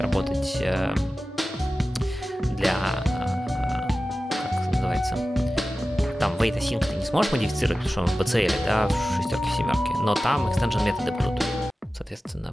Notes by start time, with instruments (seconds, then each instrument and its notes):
Already playing: ocarina D5
0.12 fingered electric bass B1, grand piano C#4, ocarina C#5, kick, closed hi-hat
0.33 fingered electric bass C#2, closed hi-hat
0.54 fingered electric bass B1, grand piano D4, closed hi-hat
0.65 fingered electric bass B1
0.74 grand piano C#4, closed hi-hat
0.96 kick, closed hi-hat
1.17 grand piano D4, closed hi-hat
1.38 grand piano E4, snare, closed hi-hat
1.59 fingered electric bass C#2, grand piano F#4, closed hi-hat
1.80 fingered electric bass B2, kick, closed hi-hat
2.00 grand piano G4, kick, closed hi-hat
2.21 grand piano F#4, closed hi-hat
2.43 fingered electric bass B2, kick, closed hi-hat
2.53 fingered electric bass B1
2.63 grand piano E4, ocarina D5, snare, closed hi-hat
2.84 grand piano D4, ocarina E5, snare, closed hi-hat
3.05 fingered electric bass B1, grand piano B3, ocarina F#5, kick, closed hi-hat
3.26 fingered electric bass F#2, closed hi-hat
3.47 fingered electric bass B1, grand piano D4, ocarina F#5, closed hi-hat
3.58 fingered electric bass B1
3.68 grand piano B3, closed hi-hat
3.89 ocarina A5, kick, closed hi-hat
3.94 ocarina G5
4.09 grand piano B3, closed hi-hat
4.30 grand piano D4, ocarina F#5, snare, closed hi-hat
4.51 fingered electric bass F#2, grand piano F#4, closed hi-hat
4.72 fingered electric bass B2, ocarina F#5, kick, closed hi-hat
4.93 grand piano F#4, kick, closed hi-hat
5.15 grand piano B3, ocarina D5, closed hi-hat
5.36 fingered electric bass B2, kick, closed hi-hat
5.46 fingered electric bass B1
5.55 grand piano D4, ocarina E5, snare, closed hi-hat
5.76 grand piano B3, ocarina D5, closed hi-hat
5.98 fingered electric bass B1, grand piano C#3, kick, closed hi-hat
6.20 fingered electric bass D2, snare, closed hi-hat
6.40 fingered electric bass B1, grand piano D4, kick, closed hi-hat
6.50 fingered electric bass B1
6.59 grand piano C#4, ocarina C#5, closed hi-hat
6.81 ocarina D5, kick, snare, closed hi-hat
7.02 grand piano D4, closed hi-hat
7.22 grand piano E4, snare, closed hi-hat
7.43 fingered electric bass D2, grand piano F#4, closed hi-hat
7.65 fingered electric bass B2, kick, closed hi-hat
7.85 grand piano G4, kick, closed hi-hat
8.06 grand piano F#4, kick, snare, closed hi-hat
8.27 fingered electric bass B2, closed hi-hat
8.37 fingered electric bass B1
8.48 fingered electric bass C#2, grand piano E4, vibraphone B4, ocarina F#5, snare, closed hi-hat
8.69 fingered electric bass B1, grand piano D4, vibraphone B4, ocarina G5, closed hi-hat
8.90 fingered electric bass B1, grand piano B3, vibraphone D5, ocarina A#5, kick, closed hi-hat
9.10 fingered electric bass F#2, closed hi-hat
9.31 fingered electric bass B1, grand piano D4, vibraphone D5, ocarina A#5, closed hi-hat
9.43 fingered electric bass B1
9.52 grand piano B3, closed hi-hat
9.74 vibraphone D5, ocarina B5, kick, closed hi-hat
9.94 grand piano B3, closed hi-hat
10.15 grand piano D4, vibraphone D5, ocarina A#5, snare, closed hi-hat
10.35 fingered electric bass F#2, grand piano F#4, vibraphone C#5, ocarina A#5, closed hi-hat
10.57 fingered electric bass B2, vibraphone D5, ocarina A#5, kick, closed hi-hat
10.78 grand piano F#4, kick, snare, closed hi-hat
10.98 grand piano B3, vibraphone B4, ocarina F#5, closed hi-hat
11.20 fingered electric bass B2, kick, closed hi-hat
11.31 fingered electric bass B1
11.40 grand piano D4, vibraphone B4, ocarina G5, snare, closed hi-hat
11.61 grand piano B3, closed hi-hat